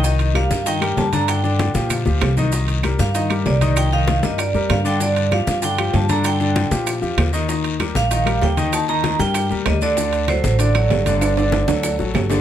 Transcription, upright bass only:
X:1
M:4/4
L:1/8
Q:1/4=193
K:Gm
V:1 name="Upright bass" clef=bass
C,,3 G,,3 G,,2- | G,,3 B,,2 D,, C,,2- | C,,3 G,,3 C,,2- | C,,3 G,,2 F,, G,,2- |
G,,3 G,,3 G,,2- | G,,3 B,,2 F,, E,,2- | E,,3 B,,,3 E,,2- | E,,3 G,,2 E,, D,,2- |
D,,3 A,,,3 G,,,2- | G,,,3 D,,2 A,,, G,,,2 |]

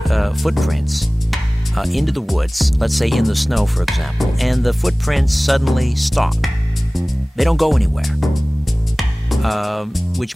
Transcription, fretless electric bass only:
X:1
M:4/4
L:1/16
Q:"Swing 16ths" 1/4=94
K:Dm
V:1 name="Fretless electric bass" clef=bass
D,,6 A,,,4- A,,, F,, C,, z3 | D,,6 A,,, z A,,,8 | D,,6 A,,,4- A,,, F,, C,, z3 | D,,6 A,,, z A,,,2 C,, z3 F,, z |]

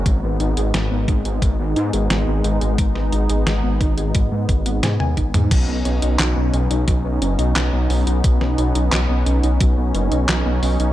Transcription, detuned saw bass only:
X:1
M:4/4
L:1/16
Q:1/4=88
K:B
V:1 name="Detuned saw bass" clef=bass
G,,, G,,, G,,, G,,, G,,, G,,, G,,, G,,, G,,, G,,, G,, G,,, G,,, G,,, G,,, G,,, | G,,, G,,, G,,, G,,, G,,, G,,, G,,, G,,, G,,, G,, G,,, G,,, G,, D,, G,,, G,, | B,,, B,,, B,,, B,,, B,,, B,,, B,,, B,,, B,,, B,,, F,,, B,,, B,,, B,,, B,,, B,,, | B,,, B,,, B,,, B,,, B,,, B,,, B,,, B,,, B,,, B,,, F,,, B,,, B,,, B,,, B,,, B,,, |]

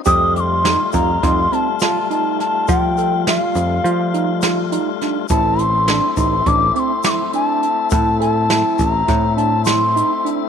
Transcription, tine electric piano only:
X:1
M:9/8
L:1/8
Q:3/8=69
K:Fmix
V:1 name="Tine electric piano"
G2 E F E C F E2 | F A F2 F E F E D | =E2 D _E D C =E D2 | =E A E2 E D E _E D |]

